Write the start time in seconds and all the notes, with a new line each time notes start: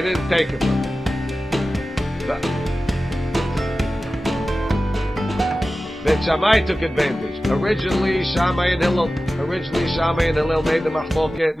Already playing: D2 D3 A3 D4 F#4 G4
0.05 snare
0.14 C2 C3 G3 C4 D4 G4, kick, ride
0.36 C2 C4 D4 G4, ride
0.49 kick
0.60 C2 C3 G3 C4 D4 G4, snare, ride
0.82 C2 C4 D4 G4, ride
1.06 C2 G3 C4 D4 G4, kick, ride
1.28 C4 D4 G4, ride
1.51 C2 C3 G3 C4 D4 G4, snare, ride
1.75 E2 C4 D4 G4, kick, ride
1.97 F1 F3 C4 D4 A4, kick, ride
2.20 C4 D4 A4, ride
2.43 F1 F3 C4 D4 A4, snare, ride
2.65 F1 C4 D4 F4 A4, ride
2.87 F1 F3 C4 D4 A4, kick, ride
3.11 F1 C4 D4 F4 A4, ride
3.33 F1 D3 F3 C4 D4 A4 B4, snare, ride
3.55 C4 D4 A4 E5, kick, ride
3.79 E1 E2 E3 A3 C#4 A4, kick, ride
4.01 E1 A3 C#4 A4, ride
4.14 kick
4.24 E1 E3 A3 C#4 A4, snare, ride
4.47 E1 A3 C#4 E4 A4 C5, ride
4.69 G1 G3 B3 D4 A4 B4, kick, high tom
4.94 B3 D4 A4 B4, snare
5.16 G1 G3 B3 D4 A4, mid tom
5.29 snare
5.38 E2 B3 D4 F#4 A4, snare
5.51 floor tom
5.62 D2 D3 F#3 A3 D4 F#4, kick, crash
5.84 A3 D4 F#4
6.06 D2 D3 F#3 A3 D4 F#4 A4, snare, closed hi-hat
6.20 snare
6.30 D2 A3 D4 F#4
6.51 D2 F#3 A3 D4 F#4, kick, closed hi-hat
6.65 snare
6.75 D2 A3 D4 F#4
6.97 D2 D3 F#3 A3 D4 F#4, snare, closed hi-hat
7.21 A3 D4 F#4
7.43 C2 C3 G3 C4 D4 G4, kick, closed hi-hat
7.66 C2 C4 D4 G4
7.79 kick
7.89 C2 C3 G3 C4 D4 G4, snare, closed hi-hat
8.03 snare
8.13 C2 C4 D4 G4
8.34 C2 G3 C4 D4 G4, kick, closed hi-hat
8.49 snare
8.57 C4 D4 G4
8.80 C2 C3 G3 C4 D4 G4, snare, closed hi-hat
9.04 C2 C4 D4 G4
9.17 kick
9.26 F1 F3 C4 D4 A4, kick, closed hi-hat
9.49 C4 D4 A4
9.73 F1 F3 C4 D4 A4, snare, closed hi-hat
9.96 F1 C4 D4 A4
10.17 F1 F3 C4 D4 A4, kick, closed hi-hat
10.32 snare
10.40 F1 C4 D4 A4
10.55 snare
10.63 D#2 F3 C4 D4 A4, snare, closed hi-hat
10.86 C4 D4 A4
11.10 E1 E3 A3 C#4 A4, kick, closed hi-hat
11.33 E1 A3 C#4 A4